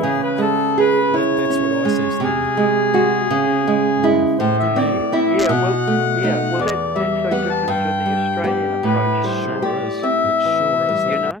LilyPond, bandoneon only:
\new Staff \with { instrumentName = "Bandoneon" } { \time 6/8 \key cis \minor \tempo 4. = 54 gis'16 b'16 a'8 b'8 cis''4. | gis'2~ gis'8 r8 | \key a \dorian c''16 e''16 d''8 e''8 fis''4. | d''8 e''8 fis''16 a''16 g''4 g'8 |
b'8 c''8 d''8 e''4. | }